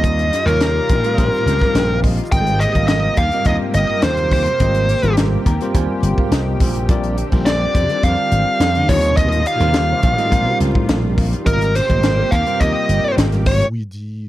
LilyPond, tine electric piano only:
\new Staff \with { instrumentName = "Tine electric piano" } { \time 4/4 \key aes \major \tempo 4 = 105 << { r2. g''8 ees''8 | r1 | r4. bes''8 aes''8 g''16 f''16 ees''8 c''8 | r1 |
r1 | r1 | } \\ { <g c' f' bes' ees''>8 c''16 <c g f' bes' des''>8. r16 <g c' f' bes' f''>16 <g c' f' bes' c''>4.~ <g c' f' bes' c''>16 r16 | <g c' f' bes' ees''>8 c''16 <g c' f' bes' f''>8. r16 <g c' f' bes' ees''>16 <g c' f' bes' f''>4.~ <g c' f' bes' f''>16 r16 | <g c' f' bes' ees''>8 r16 <g c' f' bes' c''>8. <bes' f''>16 <g c' f' bes' c''>16 <g c' f' bes' c''>4.~ <g c' f' bes' c''>16 r16 | <g c' f' bes' d''>8 <bes' d''>16 <g c' f' bes' c''>8. d''16 <g c' f' bes' d''>16 <g c' f' bes' d''>4. <g c' f' bes' ees''>8~ |
<g c' f' bes' ees''>8 <bes' des''>16 <g c' f' bes' c''>8. r16 <g c' f' bes' ees''>16 <g c' f' bes' c''>4.~ <g c' f' bes' c''>16 r16 | <g c' f' bes' ees''>8 bes'16 <g c' f' bes' ees''>8. <bes' c''>16 <g c' f' bes' c''>16 <g c' f' bes' ees''>4.~ <g c' f' bes' ees''>16 r16 | } >> }